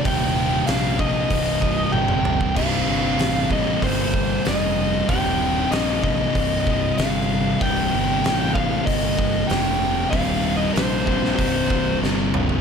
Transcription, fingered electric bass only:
X:1
M:4/4
L:1/8
Q:1/4=95
K:Cm
V:1 name="Fingered electric bass" clef=bass
E,,,2 B,,,2 C,,,2 G,,,2 | C,,, G,,, =A,,,2 G,,,2 F,,,2 | E,,,2 B,,,2 C,,,2 G,,,2 | C,,, G,,, =A,,,2 G,,,2 F,,,2 |
E,,,2 B,,,2 C,,,2 G,,,2 |]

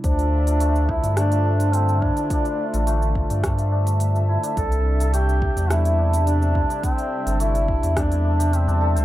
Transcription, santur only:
X:1
M:4/4
L:1/16
Q:1/4=106
K:Dm
V:1 name="Santur"
D z2 A A, z2 d A, F D z2 A E D | D z2 A A, z2 d A, F D z2 A E D | D z2 A A, z2 d A, E D z2 A E D | D z2 A A, z2 d A, E D G z D A c |]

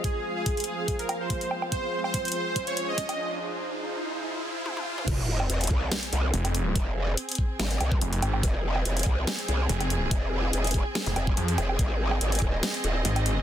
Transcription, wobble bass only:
X:1
M:4/4
L:1/8
Q:"Swing 16ths" 1/4=143
K:Fm
V:1 name="Wobble bass" clef=bass
z8 | z8 | z8 | F,,,2 F,,, C,, z C,, z2 |
F,,,2 z2 A,,, C,, z2 | F,,,2 F,,, C,, z C,, z2 | F,,,2 F,,, z2 F,,, z F,,, | A,,,2 A,,, E,,, z E,,, z2 |]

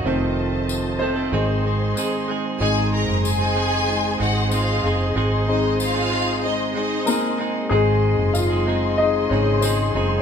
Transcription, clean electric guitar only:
X:1
M:4/4
L:1/16
Q:1/4=94
K:Abmix
V:1 name="Clean electric guitar"
[F,,C,E,=A,C=A]6 [E,A,CA] [E,A,CA] [_A,,E,_A,CE_A]2 [A,CEA]2 [A,CEA]2 [A,CEA]2 | [A,,E,A,CEA]4- [A,,E,A,CEA] [A,CEA] [A,CEA]4 [A,CEA]2 [A,CEA]2 [A,CEA]2 | [A,,E,A,CEA]4- [A,,E,A,CEA] [A,CEA] [A,CEA]4 [A,CEA]2 [A,CEA]2 [A,CEA]2 | [A,,E,A,CEA]4- [A,,E,A,CEA] [A,CEA] [A,CEA]4 [A,CEA]2 [A,CEA]2 [A,CEA]2 |]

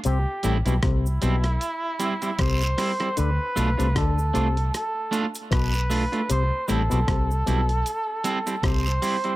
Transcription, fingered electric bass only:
X:1
M:4/4
L:1/16
Q:"Swing 16ths" 1/4=77
K:C
V:1 name="Fingered electric bass" clef=bass
C,, z A,,, B,,, C,,2 B,,,2 z4 C,,2 z2 | D,, z B,,, C,, D,,2 C,,2 z4 B,,,3 z | C,, z A,,, B,,, C,,2 B,,,2 z4 C,,2 z2 |]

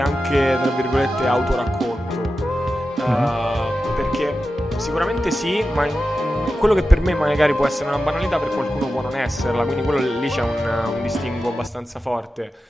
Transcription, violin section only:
X:1
M:4/4
L:1/8
Q:"Swing 16ths" 1/4=103
K:Fdor
V:1 name="Violin section"
[Aa]6- [Aa] z | [A,Gc]8 | [B,Ae]8 | [Eca]8 |
[DBg]6 [_F_d=a]2 |]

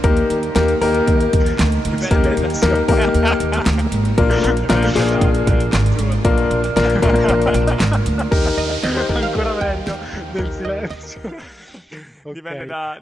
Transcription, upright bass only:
X:1
M:4/4
L:1/16
Q:1/4=116
K:Eb
V:1 name="Upright bass" clef=bass
E,,2 E,,2 E,,2 E,,2 E,,2 E,,2 D,,2 D,,2 | E,,2 E,,2 E,,2 E,,2 E,,2 E,,2 D,,2 A,,,2 | B,,,2 B,,,2 B,,,2 B,,,2 B,,,2 B,,,2 A,,,2 A,,,2 | B,,,2 B,,,2 B,,,2 B,,,2 B,,,2 B,,,2 A,,,2 D,,2 |
E,,2 E,,2 E,,2 E,3 z E,,2 E,,2 E,,2 | E,,2 E,,2 E,,2 E,3 z E,,2 E,,2 E,,2 |]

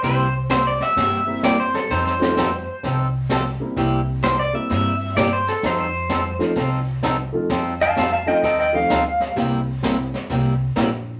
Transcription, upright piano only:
X:1
M:4/4
L:1/8
Q:"Swing" 1/4=129
K:Cmix
V:1 name="Upright piano"
z4 z [G,B,CEG]3 | z [F,A,C_EF] z4 z [G,B,C=EG]- | [G,B,CEG]2 z [G,B,CEG]3 z2 | z3 [F,A,C_EF] z3 [F,A,CEF] |
z3 [F,A,C_EF] z [F,A,CEG] z2 | [G,B,CEG] z [G,B,CEG] z4 z |]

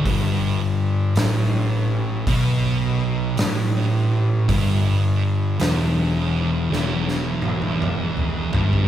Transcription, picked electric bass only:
X:1
M:4/4
L:1/8
Q:"Swing" 1/4=54
K:Edor
V:1 name="Picked electric bass" clef=bass
G,,,2 A,,,2 B,,,2 A,,,2 | G,,,2 E,,,2 E,,,3 G,,, |]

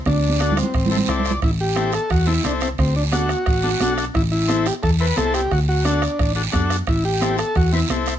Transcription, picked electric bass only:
X:1
M:4/4
L:1/8
Q:1/4=176
K:Ador
V:1 name="Picked electric bass" clef=bass
D,,4 A,,,2 C,,2 | A,,,4 E,,2 C,,2 | D,,4 A,,,2 B,,,2 | A,,,4 E,,2 C,,2 |
D,,4 A,,,2 F,,2 | A,,,4 E,,2 C,,2 |]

